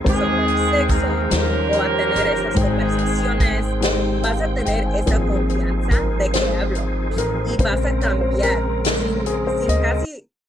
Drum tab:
HH |xxxxxx|xxxxxx|xxxxxx|xxxxxx|
SD |---o--|---o--|---o--|---o--|
BD |o-o---|o-o---|o-o---|o-----|